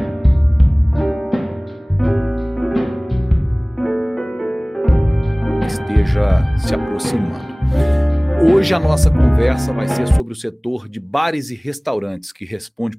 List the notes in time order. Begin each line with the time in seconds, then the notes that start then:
Already playing: A#3 D4 D#4 G4
0.24 D2, kick, closed hi-hat, tambourine
0.60 D2, kick, closed hi-hat
0.93 A#3 D4, tambourine
0.98 D#4 G4, closed hi-hat
1.32 snare, closed hi-hat
1.67 closed hi-hat, tambourine
1.90 G1
1.99 B3 C#4
2.04 A1 E4 G4, closed hi-hat
2.38 closed hi-hat, tambourine
2.57 B3 C#4
2.62 E4 F#4
2.71 G4, closed hi-hat
2.76 snare
3.10 B1, closed hi-hat, tambourine
3.31 kick
3.77 B3 C#4
3.83 E4 A4
4.17 F#4 B4
4.39 E4 A4
4.75 C#4 G4
4.84 A#3 C4
4.88 G#1 G#3 C4 D#4 G4 G5, kick, closed hi-hat
5.23 closed hi-hat, tambourine
5.42 A#3 C4
5.47 D#4 G4
5.61 snare, closed hi-hat
5.96 A#1, kick, closed hi-hat, tambourine
6.31 G#1, kick, closed hi-hat
6.64 A#3 C4, tambourine
6.69 D#4 G4, closed hi-hat
6.78 G#4
7.03 snare, closed hi-hat
7.25 closed hi-hat
7.39 closed hi-hat, tambourine
7.62 C2
7.71 F3 C4 D4, closed hi-hat
7.76 D2 F4 G#4
8.10 closed hi-hat, tambourine
8.28 C4 D4
8.34 F4 G#4
8.47 snare, closed hi-hat
8.82 D#2 D5, closed hi-hat, tambourine
9.03 kick
9.14 C#3 G#3 B3 D#4 F4 D#5
9.19 C#2 F4 G#4, closed hi-hat
9.41 snare
9.53 G5, closed hi-hat, tambourine
9.75 G#4 C#5
9.89 A#4 D#5 G#5, snare, closed hi-hat
10.11 C#5 G5, kick